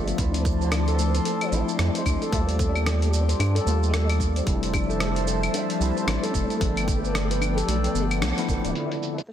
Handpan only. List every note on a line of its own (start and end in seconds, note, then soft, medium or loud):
0.07 0.14 F4 medium
0.18 0.33 D4 medium
0.61 0.71 C5 medium
0.72 0.87 D4 loud
0.88 0.98 A4 loud
0.99 1.24 A3 medium
1.25 1.51 A4 medium
1.52 1.67 D4 medium
1.95 2.05 C5 medium
2.06 2.21 D4 loud
2.22 2.32 A4 loud
2.32 2.58 A3 medium
2.59 2.85 A4 medium
2.86 3.01 D4 medium
3.29 3.39 C5 medium
3.40 3.55 D4 loud
3.55 3.66 A4 loud
3.66 3.92 A3 medium
3.93 4.19 A4 medium
4.20 4.35 D4 medium
4.63 4.73 C5 medium
4.73 4.89 D4 loud
4.90 5.00 A4 medium
5.01 5.26 A3 medium
5.27 5.53 A4 medium
5.54 5.69 D4 medium
5.97 6.07 C5 medium
6.07 6.23 D4 loud
6.23 6.34 A4 loud
6.34 6.60 A3 medium
6.61 6.87 A4 medium
6.88 7.03 D4 medium
7.30 7.41 B4 medium
7.41 7.56 D4 loud
7.57 7.68 A4 loud
7.68 7.83 A3 medium
7.95 8.09 B3 loud
8.22 8.36 D4 loud
8.65 8.71 D5 medium
8.76 8.91 D4 medium
9.18 9.23 C5 medium